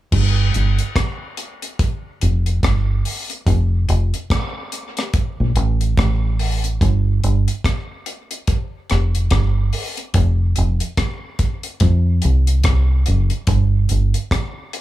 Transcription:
0.12 0.50 G1 loud
0.12 kick loud
0.12 crash loud
0.54 0.77 G1 medium
0.54 closed hi-hat medium
0.79 closed hi-hat medium
0.96 kick loud
0.96 cross-stick loud
0.96 closed hi-hat medium
1.37 closed hi-hat medium
1.62 closed hi-hat medium
1.79 kick loud
1.79 closed hi-hat loud
2.21 2.60 F1 medium
2.21 closed hi-hat medium
2.46 closed hi-hat soft
2.63 3.01 G1 medium
2.63 kick loud
2.63 cross-stick loud
2.63 closed hi-hat medium
3.05 open hi-hat medium
3.30 closed hi-hat medium
3.47 3.85 F1 loud
3.47 kick loud
3.47 closed hi-hat loud
3.89 4.11 F1 medium
3.89 closed hi-hat medium
4.14 closed hi-hat medium
4.30 kick loud
4.30 cross-stick loud
4.30 closed hi-hat medium
4.72 closed hi-hat medium
4.97 cross-stick medium
4.97 closed hi-hat medium
5.14 kick loud
5.14 closed hi-hat loud
5.40 5.55 A#1 medium
5.56 5.94 A1 medium
5.56 closed hi-hat medium
5.81 closed hi-hat medium
5.97 6.77 A1 medium
5.97 kick loud
5.97 cross-stick loud
5.97 closed hi-hat medium
6.39 open hi-hat medium
6.64 closed hi-hat medium
6.81 7.19 G1 loud
6.81 kick loud
6.81 closed hi-hat loud
7.24 7.46 G1 loud
7.24 closed hi-hat medium
7.48 closed hi-hat medium
7.64 kick loud
7.64 cross-stick loud
7.64 closed hi-hat medium
8.06 closed hi-hat medium
8.31 closed hi-hat medium
8.47 kick loud
8.47 closed hi-hat medium
8.90 9.28 F1 medium
8.90 cross-stick medium
8.90 closed hi-hat medium
9.15 closed hi-hat medium
9.31 9.70 G1 medium
9.31 kick loud
9.31 cross-stick loud
9.31 closed hi-hat medium
9.73 open hi-hat medium
9.97 closed hi-hat medium
10.14 10.53 F1 loud
10.14 kick loud
10.14 closed hi-hat loud
10.56 10.80 F1 medium
10.56 closed hi-hat medium
10.80 closed hi-hat medium
10.97 kick loud
10.97 cross-stick loud
10.97 closed hi-hat medium
11.39 kick loud
11.39 closed hi-hat medium
11.63 closed hi-hat medium
11.80 12.19 F2 loud
11.80 kick loud
11.80 closed hi-hat medium
12.22 12.62 C2 medium
12.22 closed hi-hat medium
12.47 closed hi-hat medium
12.64 13.03 C2 medium
12.64 kick loud
12.64 cross-stick loud
12.64 closed hi-hat medium
13.06 13.30 F#1 medium
13.06 closed hi-hat medium
13.30 closed hi-hat medium
13.47 13.86 G1 loud
13.47 kick loud
13.47 closed hi-hat loud
13.89 14.13 G1 medium
13.89 closed hi-hat medium
14.14 closed hi-hat medium
14.31 kick loud
14.31 cross-stick loud
14.31 closed hi-hat medium
14.73 closed hi-hat medium

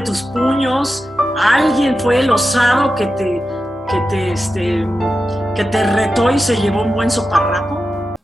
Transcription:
0.00 1.55 C2 soft
0.00 0.22 G2 soft
0.00 0.65 C4 soft
0.00 0.34 G4 soft
0.00 0.34 E5 soft
0.00 0.37 G5 medium
0.36 1.05 E4 soft
0.36 1.15 E5 soft
0.36 1.16 C6 soft
0.36 1.19 E6 medium
0.81 1.44 G4 soft
1.19 1.82 E4 soft
1.19 1.55 D5 soft
1.19 1.58 D6 medium
1.56 3.86 C2 soft
1.56 2.29 C5 soft
1.56 2.30 G5 soft
1.56 2.33 C6 medium
1.97 2.58 G2 soft
2.31 2.96 C4 soft
2.31 2.69 D5 soft
2.31 2.71 D6 medium
2.71 3.36 E4 soft
2.71 3.85 C5 soft
2.71 3.85 G5 soft
2.71 3.88 C6 medium
3.11 3.74 G4 soft
3.49 3.89 E4 soft
3.87 6.11 G1 soft
3.87 4.98 B4 soft
3.87 4.98 G5 medium
3.87 5.02 B5 medium
4.29 4.88 D2 soft
4.65 5.25 A3 soft
5.00 5.62 D4 soft
5.00 5.72 A4 soft
5.00 5.72 F5 soft
5.00 5.76 A5 medium
5.40 5.99 F4 soft
5.74 6.38 D4 soft
5.74 6.11 G4 medium
5.74 6.13 G5 medium
6.12 8.16 G1 soft
6.12 7.34 F4 soft
6.12 7.33 D5 medium
6.12 7.37 F5 medium
6.56 7.23 D2 soft
6.98 7.63 A3 soft
7.35 8.00 D4 soft
7.35 8.16 D5 medium
7.35 8.16 B5 soft
7.35 8.16 D6 medium
7.76 8.16 F4 soft

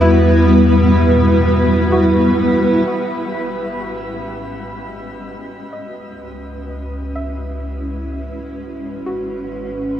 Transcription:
0.00 2.83 E2 medium
0.00 2.87 G3 medium
0.00 2.96 B3 medium
0.00 4.02 B3 medium
0.00 2.88 E4 medium
0.00 3.31 E4 medium
0.00 1.82 F#4 medium
0.00 9.99 F#4 medium
0.00 9.99 B4 medium
1.92 3.31 F#4 medium
2.86 5.68 G#1 medium
2.86 9.99 G#3 medium
3.17 9.99 C#4 medium
3.34 6.17 B4 medium
4.14 5.72 D#5 medium
5.73 8.54 C#2 medium
5.73 9.02 D#5 medium
6.99 8.58 E4 medium
7.15 9.02 E5 medium
8.59 9.99 G#1 medium
9.06 9.99 F#4 medium
9.83 9.99 D#5 medium

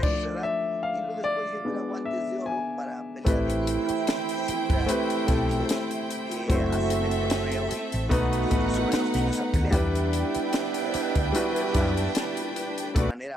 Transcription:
0.03 0.58 F3 soft
0.03 0.58 A3 soft
0.03 0.59 D4 medium
0.03 0.45 D5 medium
0.03 kick loud
0.03 crash medium
0.43 0.85 E5 loud
0.83 1.25 F5 medium
1.24 2.07 D5 loud
1.65 2.20 G#3 medium
1.65 2.20 B3 medium
1.65 2.21 D4 medium
2.05 2.47 E5 medium
2.46 2.83 G#5 medium
3.25 3.76 A1 loud
3.25 6.05 E3 medium
3.25 4.32 A3 medium
3.25 4.32 C4 medium
3.25 6.05 C4 medium
3.25 6.45 E4 medium
3.25 4.32 E4 medium
3.25 6.05 E4 medium
3.25 4.33 G4 medium
3.25 4.33 B4 medium
3.25 6.45 C5 medium
3.25 6.45 G5 loud
3.25 kick loud
3.25 closed hi-hat loud
3.50 closed hi-hat medium
3.67 closed hi-hat medium
3.89 muted fingered electric bass stroke soft
3.89 closed hi-hat soft
4.07 snare loud
4.07 closed hi-hat loud
4.29 closed hi-hat medium
4.48 muted fingered electric bass stroke soft
4.48 closed hi-hat medium
4.70 4.85 G1 medium
4.70 kick loud
4.70 closed hi-hat medium
4.86 5.15 A3 medium
4.86 5.15 C4 medium
4.86 5.16 E4 medium
4.86 5.16 G4 medium
4.86 5.16 B4 loud
4.86 closed hi-hat loud
5.10 closed hi-hat medium
5.27 5.61 B1 medium
5.27 6.06 A3 medium
5.27 6.07 C4 medium
5.27 6.07 E4 medium
5.27 6.08 G4 medium
5.27 6.08 A4 medium
5.27 kick medium
5.27 snare soft
5.27 closed hi-hat medium
5.51 closed hi-hat soft
5.69 snare loud
5.69 closed hi-hat loud
5.91 closed hi-hat medium
6.11 closed hi-hat medium
6.31 closed hi-hat medium
6.48 7.67 F#1 loud
6.48 7.55 A3 medium
6.48 7.69 A3 medium
6.48 7.55 C4 medium
6.48 7.68 C4 medium
6.48 8.08 C4 medium
6.48 7.56 E4 medium
6.48 7.69 F#4 medium
6.48 7.56 F#4 medium
6.48 8.08 A4 medium
6.48 7.57 C5 medium
6.48 8.08 E5 loud
6.48 kick loud
6.48 closed hi-hat loud
6.73 closed hi-hat medium
6.90 closed hi-hat medium
7.11 closed hi-hat medium
7.30 snare loud
7.30 closed hi-hat loud
7.52 closed hi-hat medium
7.71 muted fingered electric bass stroke medium
7.71 closed hi-hat medium
7.92 8.08 A1 medium
7.92 closed hi-hat medium
8.09 8.43 B1 loud
8.09 8.38 A3 loud
8.09 8.38 B3 medium
8.09 9.30 B3 medium
8.09 8.38 D#4 medium
8.09 9.30 D#4 medium
8.09 9.70 D#4 loud
8.09 9.30 F#4 medium
8.09 8.39 F#4 medium
8.09 9.69 B4 medium
8.09 8.39 B4 loud
8.09 9.69 F#5 loud
8.09 kick loud
8.09 closed hi-hat loud
8.33 closed hi-hat medium
8.50 8.84 A1 medium
8.50 9.29 A3 medium
8.50 9.30 B3 medium
8.50 9.30 D#4 medium
8.50 9.31 F#4 medium
8.50 9.31 B4 medium
8.50 kick loud
8.50 closed hi-hat medium
8.74 closed hi-hat soft
8.92 muted fingered electric bass stroke medium
8.92 snare loud
8.92 closed hi-hat loud
9.14 9.29 B1 loud
9.14 closed hi-hat medium
9.33 closed hi-hat medium
9.54 9.69 D#2 medium
9.54 kick loud
9.54 closed hi-hat medium
9.71 10.22 E2 loud
9.71 10.78 G3 medium
9.71 12.52 B3 medium
9.71 10.78 D4 medium
9.71 12.92 D4 loud
9.71 10.79 E4 medium
9.71 12.52 E4 medium
9.71 12.52 G4 medium
9.71 10.79 G4 medium
9.71 12.92 B4 loud
9.71 10.79 B4 loud
9.71 12.92 G5 medium
9.71 kick loud
9.71 closed hi-hat loud
9.95 closed hi-hat medium
10.13 closed hi-hat medium
10.35 muted fingered electric bass stroke medium
10.35 closed hi-hat soft
10.53 snare loud
10.53 closed hi-hat medium
10.74 closed hi-hat medium
10.94 muted fingered electric bass stroke medium
10.94 closed hi-hat medium
11.15 11.31 D2 loud
11.15 kick loud
11.15 closed hi-hat medium
11.33 11.61 G3 loud
11.33 11.61 D4 medium
11.33 11.62 E4 medium
11.33 11.62 F#4 medium
11.33 11.62 B4 loud
11.33 closed hi-hat loud
11.56 closed hi-hat medium
11.73 12.07 F#2 medium
11.73 12.53 D4 medium
11.73 12.53 E4 medium
11.73 12.53 G4 medium
11.73 12.54 B4 medium
11.73 kick loud
11.73 snare soft
11.73 closed hi-hat medium
11.97 closed hi-hat soft
12.15 snare loud
12.15 closed hi-hat loud
12.37 closed hi-hat medium
12.56 closed hi-hat medium
12.78 closed hi-hat medium
12.95 13.11 B1 loud
12.95 13.11 F#3 medium
12.95 13.11 A3 medium
12.95 13.11 B3 medium
12.95 13.11 D4 medium
12.95 13.11 F#4 medium
12.95 13.11 B4 medium
12.95 13.11 D5 loud
12.95 kick loud
12.95 closed hi-hat loud

